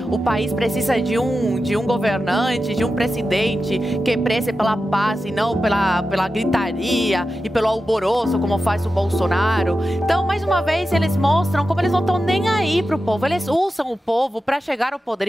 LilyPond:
<<
  \new Staff \with { instrumentName = "Upright piano" } { \time 6/8 \key e \phrygian \tempo 4. = 44 r2. | r2. | r2. | r2 g''8 d''8 |
r2. | }
  \new Staff \with { instrumentName = "Upright piano" } { \clef bass \time 6/8 \key e \phrygian e,16 d16 g16 d16 b16 d16 b,16 d16 g16 d16 b16 d16 | b,,16 d16 g16 d16 b16 d16 b,16 d16 g16 d16 b16 d16 | <d,, d,>4 <c' d' f'>8 <c' d' f'>4 r8 | <f,, f,>4 <a e' f' g'>8 <a e' f' g'>4 r8 |
<g,, g,>4 <a b f' g'>8 <a b f' g'>4 r8 | }
>>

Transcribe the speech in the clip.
O país precisa de um, de um governante, de um presidente que preze pela paz e não pela, pela gritaria e pelo alboroço, como faz o Bolsonaro. Então, mais uma vez, eles mostram como eles não estão nem aí para o povo. Eles usam o povo para chegar ao poder.